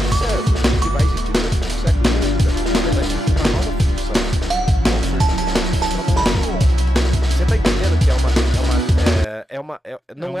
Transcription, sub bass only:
0.00 0.37 G1 loud
0.47 0.80 B1 loud
0.82 0.98 G1 medium
0.99 1.89 D#1 loud
1.87 2.21 A#1 loud
2.22 2.38 G1 medium
2.40 3.17 D#1 loud
3.27 3.61 G1 loud
3.63 3.78 D#1 medium
3.80 4.69 D1 loud
4.68 5.01 A1 loud
5.03 5.19 F#1 medium
5.20 5.98 D1 loud
6.08 6.42 F#1 loud
6.43 6.59 D1 loud
6.61 7.50 C2 loud
7.49 7.82 G1 loud
7.84 7.99 E2 medium
8.01 8.79 C2 loud
8.89 9.25 E2 loud

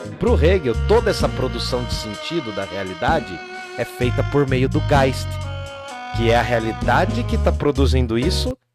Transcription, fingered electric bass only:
0.27 0.50 D#2 loud
0.74 0.97 C#2 medium
0.99 1.20 B1 medium
1.21 1.88 A#1 medium
4.03 4.25 G#1 loud
4.49 4.71 A#1 medium
4.74 4.94 G#1 medium
4.95 5.62 F#1 medium
6.14 6.34 G#1 medium
6.37 6.80 B1 medium
6.83 7.26 G#1 medium
7.30 7.52 D2 medium
7.76 7.99 D#2 medium
8.23 8.46 C#2 medium
8.48 8.51 B1 medium

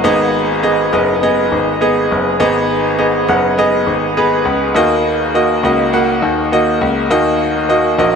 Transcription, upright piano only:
0.04 0.89 G#2 medium
0.04 0.51 B3 loud
0.04 0.52 G#4 medium
0.04 0.52 D#5 loud
0.63 0.87 B3 medium
0.63 0.87 G#4 medium
0.63 0.87 D#5 medium
0.93 1.16 B3 medium
0.93 1.16 G#4 medium
0.93 1.16 D#5 medium
1.23 1.70 B3 medium
1.23 1.70 G#4 medium
1.23 1.70 D#5 medium
1.81 2.28 B3 medium
1.81 2.28 G#4 medium
1.81 2.29 D#5 medium
2.40 3.24 G#2 medium
2.40 2.87 B3 loud
2.40 2.87 G#4 medium
2.40 2.87 D#5 medium
2.98 3.22 B3 medium
2.98 3.22 G#4 medium
2.98 3.22 D#5 medium
3.28 3.52 B3 medium
3.28 3.52 G#4 medium
3.28 3.52 F#5 medium
3.58 4.05 B3 medium
3.58 4.05 G#4 medium
3.58 4.05 D#5 medium
4.17 4.64 B3 medium
4.17 4.64 G#4 medium
4.17 4.64 B4 medium
4.75 5.59 D#3 medium
4.75 5.23 A#3 medium
4.75 5.23 F#4 medium
4.75 5.23 D#5 medium
5.34 5.58 A#3 medium
5.34 5.58 F#4 medium
5.34 5.58 D#5 medium
5.64 5.87 A#3 medium
5.64 5.87 F#4 medium
5.64 5.88 D#5 medium
5.93 6.40 A#3 medium
5.93 6.40 F#4 medium
5.93 6.40 F#5 medium
6.52 6.99 A#3 medium
6.52 6.99 F#4 medium
6.52 6.99 D#5 medium
7.10 7.95 D#3 medium
7.10 7.58 A#3 medium
7.10 7.58 F#4 medium
7.10 7.58 D#5 loud
7.69 7.93 A#3 medium
7.69 7.93 F#4 medium
7.69 7.93 D#5 medium
7.99 8.15 A#3 medium
7.99 8.15 F#4 medium
7.99 8.15 D#5 medium

